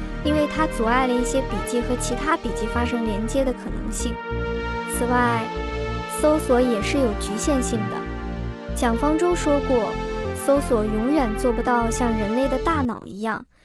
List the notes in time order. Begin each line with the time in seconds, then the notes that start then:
Already playing: G3 A#3 D#4
0.09 D#1
0.24 D#2 C5
0.56 D#1
0.71 D#1
0.87 D#1 A#4
1.18 D#1
1.34 D#1
1.50 D#1 A4
1.81 D#1
1.97 D#1
2.12 D#1 G4
2.43 D#1 A#4
2.59 D#1
2.75 D#2
3.06 D#1
3.21 D#1 A4
3.37 D#1
3.68 D#1
3.84 D#1
3.99 A#1 F3 A#3 D4 A#4
4.31 A#1
4.46 A#1
4.62 A#1
4.93 A#1
5.09 A#1
5.24 A#2 A4
5.56 A#1
5.71 A#1
5.87 A#1
6.18 A#1
6.34 A#1
6.50 A#1 G4
6.81 A#1
6.96 A#1 F4
7.12 A#1 G4
7.43 A#1
7.59 A#1
7.74 A#2
8.06 A#1
8.21 A#1
8.37 A#1
8.68 A#1
8.84 A#1
8.93 A#4
9.00 F1 A3 C4 A4
9.31 F1
9.46 F1
9.62 F1
9.93 F1
10.09 F1
10.25 F2 G4
10.56 F1 F4
10.71 F1
10.87 F1 G4
11.18 F1
11.34 F1
11.50 F1 D4 A4
11.81 F1
11.96 F1
12.12 F1
12.43 F1
12.59 F1
12.75 F2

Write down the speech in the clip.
因为它阻碍了一些笔记和其他笔记发生连接的可能性。此外，搜索也是有局限性的。蒋方舟说过，搜索永远做不到像人类的大脑一样，